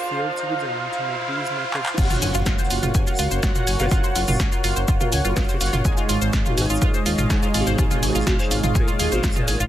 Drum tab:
CC |----------------|x---------------|----------------|----------------|
HH |----------------|--o---o---o---o-|--o---o---o---o-|--o---o---o---o-|
SH |----------------|xxxxxxxxxxxxxxxx|xxxxxxxxxxxxxxxx|xxxxxxxxxxxxxxxx|
CP |--------------xx|----------------|----------------|----------------|
SD |----------------|----o-------o---|----o-------o---|----o-------o---|
T2 |----------------|-o-----o-----o--|---o-----o-----o|-----o-----o----|
BD |----------------|o---o---o---o---|o---o---o---o---|o---o---o---o---|

CC |----------------|
HH |--o---o---o---o-|
SH |xxxxxxxxxxxxxxxx|
CP |----------------|
SD |----o-------o---|
T2 |-o-----o-----o--|
BD |o---o---o---o---|